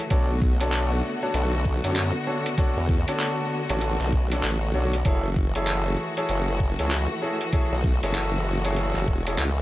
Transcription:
Already playing: A3
0.10 B1 D3 B3 D4 F#4 A4 C#5, kick, closed hi-hat
0.42 kick
0.60 D4 F#4 A4 C#5, closed hi-hat
0.72 clap, closed hi-hat
1.23 D4 F#4 A4 C#5
1.34 B1, closed hi-hat
1.65 kick
1.84 F#2 D4 F#4 A4 C#5, closed hi-hat
1.96 clap, closed hi-hat
2.27 D4 F#4 A4 C#5
2.46 closed hi-hat
2.58 D4 F#4 A4 C#5, kick, closed hi-hat
2.77 E2
2.89 kick
3.08 D4 F#4 A4 C#5, closed hi-hat
3.19 clap, closed hi-hat
3.70 A1 D4 F#4 A4 C#5, closed hi-hat
3.81 closed hi-hat
4.00 B1, clap
4.13 kick
4.32 D4 F#4 A4 C#5, closed hi-hat
4.43 A1, clap, closed hi-hat
4.74 B1 D4 F#4 A4 C#5
4.93 closed hi-hat
5.05 F#1 E3 A3 E4 F#4 G#4 A4 C#5, kick, closed hi-hat
5.36 kick
5.55 E4 G#4 A4 C#5, closed hi-hat
5.67 clap, closed hi-hat
6.17 E4 G#4 A4 C#5, closed hi-hat
6.29 F#1, closed hi-hat
6.60 kick
6.79 C#2 E4 G#4 A4 C#5, closed hi-hat
6.91 clap, closed hi-hat
7.22 E4 G#4 A4 C#5
7.41 closed hi-hat
7.53 E4 G#4 A4 C#5, kick, closed hi-hat
7.72 B1
7.84 kick
8.03 F#1 E4 G#4 A4 C#5, closed hi-hat
8.15 clap, closed hi-hat
8.65 E4 G#4 A4 C#5, closed hi-hat
8.76 closed hi-hat
8.96 F#1, clap
9.08 E1, kick
9.27 E4 G#4 A4 C#5, closed hi-hat
9.38 C#2, clap, closed hi-hat

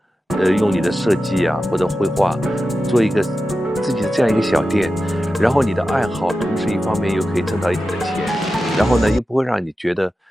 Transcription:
0.30 B2 D3 F#3 A3 B3 C#4 D4 A4 C#5, low conga, shaker
0.45 shaker
0.57 high conga, shaker
0.72 high conga, shaker
0.84 shaker
0.98 shaker
1.11 shaker
1.25 shaker
1.37 low conga, shaker
1.63 high conga, shaker
1.78 high conga, shaker
1.90 low conga, shaker
2.05 shaker
2.17 high conga, low conga, shaker
2.32 shaker
2.42 F#3 B3 C#4 D4 A4, low conga, shaker
2.58 shaker
2.70 high conga, shaker
2.84 high conga, shaker
2.96 shaker
3.11 shaker
3.23 shaker
3.38 shaker
3.49 F#4, low conga, shaker
3.65 A4
3.76 B4, high conga, shaker
3.90 high conga, shaker
4.02 C#5, low conga, shaker
4.17 D5, shaker
4.28 F#2 E3 F#3 A3 C#4 E4 G#4, high conga, low conga, shaker
4.44 shaker
4.55 low conga, shaker
4.70 shaker
4.82 high conga, shaker
4.97 high conga, shaker
5.09 shaker
5.23 shaker
5.35 cross-stick, shaker
5.50 shaker
5.62 low conga, shaker
5.88 cross-stick, high conga, shaker
6.03 high conga, shaker
6.15 low conga, shaker
6.30 cross-stick, shaker
6.40 F#3 A3 C#4 E4 F#4, cross-stick, high conga, low conga, shaker
6.57 shaker
6.68 riser, low conga, shaker
6.83 shaker
6.95 high conga, shaker
7.09 high conga, shaker
7.21 shaker
7.36 shaker
7.47 cross-stick, shaker
7.62 shaker
7.74 low conga, shaker
7.89 cross-stick, shaker
8.01 F#5, cross-stick, high conga, shaker
8.15 high conga, shaker
8.27 G#5, snare, low conga, shaker
8.35 snare
8.42 snare, shaker
8.48 snare
8.54 F#3 A3 C#4 E4 G#4 A5, snare, high conga, low conga, shaker
8.61 snare
8.69 snare, shaker
8.75 snare
8.80 B1 D3 F#3 B3 C#4 D4 A4 B4 C#5 A5, kick, crash, shaker
8.95 shaker
9.07 B1, shaker

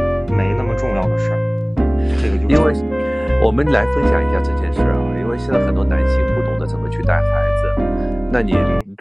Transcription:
Already playing: F1 F3 C4 D4 F4 G4 D5
0.28 G1 A#4
0.66 C5
1.02 A1 C5
1.77 C#2 A3 C4 D4 F4 G4
2.51 D2 G#3 C4 D4 F4 G#4 D5
2.90 C5
3.28 C2 C5
3.66 B4
4.01 C#2 G#3 B3 D#4 F4 B4
4.76 B1 G#3 B3 D#4 F4 B4
5.51 C2 G3 C4 D4 D#4 A#4 D5
5.91 C5
6.28 A1
6.60 C5
6.66 A#4
7.03 G1 D5
7.77 E1 G3 C4 D4 D#4 F4
8.51 F1 G3 C4 D#4 F4 A4 D5

